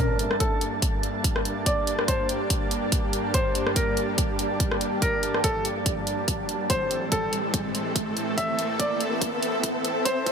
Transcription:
Already playing: A4 E5 A5
0.00 G2 G3 A#3 D4 G4 A#4, riser
0.07 D5
0.19 closed hi-hat
0.31 cross-stick
0.40 A4, kick, closed hi-hat
0.61 closed hi-hat
0.82 kick, closed hi-hat
1.03 closed hi-hat
1.24 kick, closed hi-hat
1.36 cross-stick
1.45 closed hi-hat
1.66 D5, kick, closed hi-hat
1.87 closed hi-hat
1.99 cross-stick
2.08 C5, kick, closed hi-hat
2.29 closed hi-hat
2.50 kick, closed hi-hat
2.71 closed hi-hat
2.92 kick, closed hi-hat
3.13 closed hi-hat
3.34 C5, kick, closed hi-hat
3.55 closed hi-hat
3.67 cross-stick
3.76 A#4, kick, closed hi-hat
3.97 closed hi-hat
4.18 kick, closed hi-hat
4.39 closed hi-hat
4.60 kick, closed hi-hat
4.72 cross-stick
4.81 closed hi-hat
5.02 A#4, kick, closed hi-hat
5.23 closed hi-hat
5.34 cross-stick
5.44 A4, kick, closed hi-hat
5.65 closed hi-hat
5.86 kick, closed hi-hat
6.07 closed hi-hat
6.28 kick, closed hi-hat
6.49 closed hi-hat
6.70 A2 E3 C4 A4 C5, kick, closed hi-hat
6.91 closed hi-hat
6.99 E5
7.12 A4, kick, closed hi-hat
7.33 closed hi-hat
7.54 kick, closed hi-hat
7.75 closed hi-hat
7.96 kick, closed hi-hat
8.17 closed hi-hat
8.38 E5, kick, closed hi-hat
8.59 closed hi-hat
8.79 D5, kick, closed hi-hat
9.01 closed hi-hat
9.21 kick, closed hi-hat
9.43 closed hi-hat
9.63 kick, closed hi-hat
9.85 closed hi-hat
10.05 C5, kick, closed hi-hat
10.26 kick, closed hi-hat

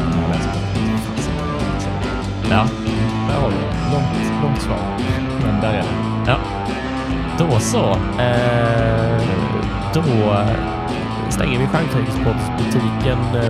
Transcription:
Already playing: E1 E2
0.12 ride
0.33 G1 G2, kick, snare, crash, tambourine
0.53 G1 G2, ride, tambourine
0.75 A1 A2, kick, snare, ride, tambourine
0.86 tambourine
0.97 muted picked electric bass stroke, muted overdriven electric guitar stroke, ride, tambourine
1.17 D2 D3, kick, snare, ride
1.27 tambourine
1.39 ride
1.49 tambourine
1.59 G1 G2, kick, snare, ride, tambourine
1.80 ride, tambourine
2.01 G1 G2, kick, snare, ride, tambourine
2.11 tambourine
2.22 G1 G2, ride, tambourine
2.44 A1 A2, kick, snare, ride, tambourine
2.54 tambourine
2.65 muted picked electric bass stroke, muted overdriven electric guitar stroke, ride
2.76 tambourine
2.87 A1 A2, kick, snare, ride, tambourine
2.96 tambourine
3.08 ride, tambourine
3.29 G1 G2, kick, snare, tambourine
3.39 high tom, tambourine
3.50 D2 D3, mid tom, tambourine
3.61 floor tom
3.70 E1 E2, kick, crash, tambourine
3.82 tambourine
3.92 tambourine
4.12 A1 A2, snare, tambourine, crash
4.32 tambourine
4.56 G1 G2, kick, crash
4.66 tambourine
4.77 tambourine
4.98 C2 C3, snare, tambourine, crash
5.09 tambourine
5.30 tambourine
5.40 E1 E2, kick, tambourine, crash
5.51 tambourine
5.61 tambourine
5.81 A1 A2, snare, tambourine, crash
5.93 tambourine
6.03 tambourine
6.25 G1 G2, kick, crash
6.35 tambourine
6.44 tambourine
6.56 tambourine
6.65 C2 C3, snare, tambourine, crash
6.76 tambourine
6.97 tambourine
7.08 E1 E2, kick, tambourine, crash
7.18 tambourine
7.28 tambourine
7.50 A1 A2, snare, tambourine, crash
7.61 tambourine
7.71 tambourine
7.94 G1 G2, kick, crash
8.02 tambourine
8.12 tambourine
8.23 tambourine
8.33 C2 C3, snare, tambourine, crash
8.44 tambourine
8.65 tambourine
8.76 E1 E2, kick, tambourine, crash
8.98 tambourine
9.09 tambourine
9.19 A1 A2, snare, tambourine, crash
9.29 tambourine
9.39 tambourine
9.61 G1 G2, kick, tambourine, crash
9.71 tambourine
9.82 tambourine
9.93 tambourine
10.03 A1 A2, snare, tambourine, crash
10.15 tambourine
10.26 tambourine
10.36 tambourine
10.48 E1 E2, kick, crash
10.57 tambourine
10.67 tambourine
10.88 A1 A2, snare, tambourine, crash
11.00 tambourine
11.11 tambourine
11.31 G1 G2, kick, crash
11.42 tambourine
11.54 tambourine
11.64 tambourine
11.73 C2 C3, snare, tambourine, crash
11.86 tambourine
12.06 tambourine
12.15 E1 E2, kick, tambourine, crash
12.27 tambourine
12.58 A1 A2, snare, tambourine, crash
12.68 tambourine
12.80 tambourine
13.00 G1 G2, kick, crash
13.13 tambourine
13.22 tambourine
13.33 tambourine
13.42 C2 C3, snare, tambourine, crash

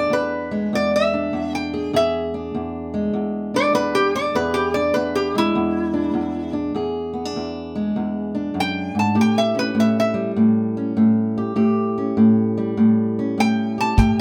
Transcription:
Already playing: D4 G#4 D5
0.10 E2 B4
0.51 G#3
0.73 E2 D5
0.96 E5
1.13 D4
1.33 E2
1.55 G5
1.74 G#4
1.93 E2 G#4 E5
2.34 D4
2.55 E2
2.94 G#3
3.13 E2
3.54 D4 D5
3.73 E2 B4
3.95 G4
4.15 D4 D5
4.35 E2 G#4 B4
4.54 G4
4.74 D4 D5
4.94 E2 B4
5.15 G4
5.35 G#3 E4
5.55 E2
5.94 D4
6.14 E2
6.53 D4
6.75 E2 G#4
7.13 B3
7.25 D4
7.36 E2
7.75 G#3
7.96 E2
8.35 D4
8.54 F#2
8.60 G5
8.95 G#2
8.99 A5
9.15 A2 G4
9.21 G5
9.38 E5
9.55 C#4
9.59 B4
9.75 A2
9.80 E5
10.00 E5
10.14 G3
10.36 A2
10.77 C#4
10.97 A2
11.38 G4
11.56 A2 G4
11.98 C#4
12.17 A2
12.58 G3
12.77 A2
13.19 C#4
13.38 A2 G5
13.78 G4 A5
13.97 A2 G4 G5, kick

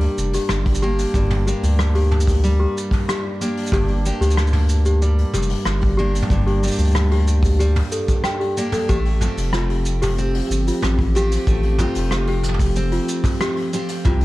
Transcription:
Already playing: G2 G3 A#3 D4 G4
0.01 open hi-hat
0.18 F1, shaker
0.33 G4, open hi-hat, shaker
0.49 G1, cross-stick, mid tom, shaker
0.66 kick, open hi-hat
0.75 shaker
0.82 A#3 D4 G4
0.98 open hi-hat, shaker
1.14 G1 G2, kick, shaker
1.30 mid tom, open hi-hat
1.46 A#3 D4 G4, shaker
1.63 D2, open hi-hat, shaker
1.79 cross-stick, shaker
1.95 G4, open hi-hat
2.11 mid tom
2.21 shaker
2.27 kick, open hi-hat, shaker
2.33 open hi-hat
2.38 open hi-hat
2.44 G3, open hi-hat, shaker
2.49 open hi-hat
2.54 open hi-hat
2.60 G4
2.78 shaker
2.91 kick, mid tom, open hi-hat
3.08 G4, cross-stick, shaker
3.41 A#3 D4 G4, shaker
3.57 open hi-hat
3.63 open hi-hat, shaker
3.68 open hi-hat
3.72 G1 G2 G4, kick, mid tom, shaker
3.78 open hi-hat
3.84 open hi-hat
3.88 open hi-hat
4.06 A#3 D4 G4, shaker
4.21 D2 G4, open hi-hat, shaker
4.31 shaker
4.37 cross-stick, shaker
4.47 shaker
4.53 mid tom, open hi-hat
4.69 shaker
4.85 G4, shaker
5.02 G3, shaker
5.18 open hi-hat
5.33 F1 G4, mid tom, shaker
5.42 shaker
5.50 open hi-hat
5.65 G1, cross-stick, shaker
5.81 kick, open hi-hat
5.97 A#3 D4 G4
6.15 open hi-hat, shaker
6.22 mid tom
6.30 G1 G2, kick, shaker
6.47 G4, open hi-hat
6.63 A#3 D4 G4, cross-stick, shaker
6.67 shaker
6.71 shaker
6.75 D2, shaker
6.79 shaker
6.83 open hi-hat, shaker
6.87 shaker
6.91 cross-stick, mid tom, shaker
6.96 shaker
7.11 G4, open hi-hat
7.28 shaker
7.43 kick, open hi-hat, shaker
7.60 G3 G4, shaker
7.76 mid tom, open hi-hat
7.92 A4, shaker
8.08 kick, shaker
8.24 G5, cross-stick, shaker
8.40 G4, open hi-hat
8.57 A#3 D4 G4, shaker
8.72 A4, mid tom, open hi-hat, shaker
8.89 A1 F3 A3 G4, kick, shaker
9.05 open hi-hat
9.21 C4 F4 G4, mid tom, shaker
9.33 G4
9.37 F1, open hi-hat, shaker
9.50 C4, cross-stick
9.54 F4, shaker
9.70 open hi-hat
9.86 shaker
10.02 G4, mid tom, open hi-hat, shaker
10.18 C4, shaker
10.34 open hi-hat
10.50 G1, shaker
10.67 F4, open hi-hat, shaker
10.82 A1, cross-stick, mid tom, shaker
10.99 kick, open hi-hat
11.15 C4 F4 G4, shaker
11.31 open hi-hat, shaker
11.47 A1 A3, kick, shaker
11.63 open hi-hat
11.78 C4 F4 G4, mid tom, shaker
11.95 F1, open hi-hat, shaker
12.11 cross-stick, shaker
12.27 G4, open hi-hat
12.43 mid tom, shaker
12.48 mid tom
12.54 mid tom
12.59 kick, open hi-hat, shaker
12.76 C4, shaker
12.92 F4, open hi-hat
13.09 shaker
13.24 kick, mid tom, open hi-hat, shaker
13.41 G4, cross-stick, shaker
13.56 open hi-hat
13.62 open hi-hat
13.67 open hi-hat
13.73 C4 F4 G4, open hi-hat, shaker
13.78 open hi-hat
13.84 open hi-hat
13.89 open hi-hat, shaker
14.05 C2 C3 F4, kick, mid tom, shaker
14.21 open hi-hat

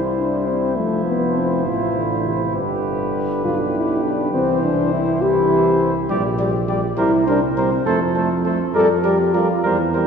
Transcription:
Already playing: C2 G3 E4 C5
0.17 D4
0.47 C4
0.77 F1 F3 A3 C5
1.06 B3
1.37 C4
1.67 A1 E3 F4
1.97 D3
2.27 C3
2.56 G1 D3 G4 B4
3.45 B1 F4 G4
3.74 E4
4.03 D4
4.33 C2 E3 C4 C5
4.63 D4
4.92 E4
5.22 E3 E4 G4 C5
6.10 A#1 G3 G4 D5
6.39 G3 G4 D5
6.68 G3 G4 D5
6.97 C2 G3 E4 A#4 C5
7.27 G3 D4 A#4 C5
7.57 G3 C4 A#4 C5
7.85 F2 A3 A4 C5
8.15 A3 A4 C5
8.45 A3 A4 C5
8.74 F2 G3 A4 A#4 D5
9.03 G3 G4 A#4 D5
9.34 G3 F4 A#4 D5
9.63 E2 G3 A#4 C5
9.94 G3 A#4 C5

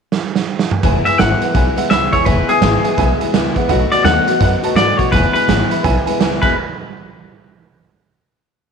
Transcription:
0.12 snare
0.36 snare
0.59 snare
0.71 mid tom
0.83 E1 E2 B2 E3 G#3 B3 E4 B4 E5 G#5, kick, closed hi-hat
1.05 E3 G#3 B3 E4 B4 E5 G#5, muted upright bass stroke, snare, closed hi-hat
1.18 G#1 E2 B2 E3 G#3 B3 E4 B4 E5 F#5, snare, closed hi-hat
1.41 E3 G#3 B3 E4 B4 E5 F#5, muted upright bass stroke, closed hi-hat
1.54 B1 E3 G#3 B3 E4 B4 E5 G#5, kick, closed hi-hat
1.76 E3 G#3 B3 E4 B4 E5 F#5, muted upright bass stroke, closed hi-hat
1.90 C#2 E2 B2 E3 G#3 B3 E4 B4 E5 B5, snare, closed hi-hat
2.12 E2 E3 G#3 B3 E4 B4 C#5 E5 G#5, kick, closed hi-hat
2.25 E1 E2 B2 E3 G#3 B3 E4 B4 E5 G#5, kick, closed hi-hat
2.47 E3 G#3 B3 E4 G#4 B4 E5 G#5, muted upright bass stroke, closed hi-hat
2.61 G#1 E2 B2 E3 G#3 B3 E4 B4 E5 G#5, snare, closed hi-hat
2.83 E3 G#3 B3 E4 B4 E5 G#5, muted upright bass stroke, closed hi-hat
2.97 B1 E3 G#3 B3 E4 B4 E5 G#5, kick, closed hi-hat
3.19 G#3 B3 E4 B4 E5 G#5, muted upright bass stroke, closed hi-hat
3.24 E3
3.32 C#2 E2 B2 E3 G#3 B3 E4 B4 E5 G#5, snare, closed hi-hat
3.55 A#1 E3 G#3 B3 E4 B4 E5 F#5, kick, closed hi-hat
3.68 B1 B2 D#3 A3 B3 F#4 B4 D#5 F#5, kick, closed hi-hat
3.91 A3 B3 F#4 B4 D5 F#5, muted upright bass stroke, snare, closed hi-hat
4.04 D#2 B2 D#3 A3 B3 F#4 B4 F#5, snare, closed hi-hat
4.26 B3 F#4 B4 D#5 F#5, muted upright bass stroke, closed hi-hat
4.30 A3
4.40 F#2 D#3 A3 B3 F#4 B4 D#5 F#5, kick, snare, closed hi-hat
4.62 A3 B3 F#4 B4 D#5 A5, muted upright bass stroke, closed hi-hat
4.75 G#2 B2 D#3 A3 B3 F#4 B4 D5 F#5, snare, closed hi-hat
4.97 B2 A3 B3 F#4 B4 C#5 D#5 F#5, kick, closed hi-hat
5.12 E1 E2 B2 E3 G#3 B3 E4 B4 E5 G#5, kick, snare, closed hi-hat
5.33 E3 G#3 B3 E4 B4 E5 G#5, muted upright bass stroke, closed hi-hat
5.48 G#1 E2 B2 E3 G#3 B3 E4 B4 E5 G#5, snare, closed hi-hat
5.69 E3 G#3 B3 E4 B4 E5 B5, muted upright bass stroke, closed hi-hat
5.83 B1 E3 G#3 B3 E4 B4 E5 G#5, kick, closed hi-hat
6.05 B3 E4 B4 E5 G#5, muted upright bass stroke, closed hi-hat
6.09 E3 G#3
6.19 C#2 E2 B2 E3 G#3 B3 E4 B4 E5 G#5, snare, closed hi-hat
6.41 E1 E2 B2 E3 G#3 B3 E4 B4 E5 G#5, kick, crash

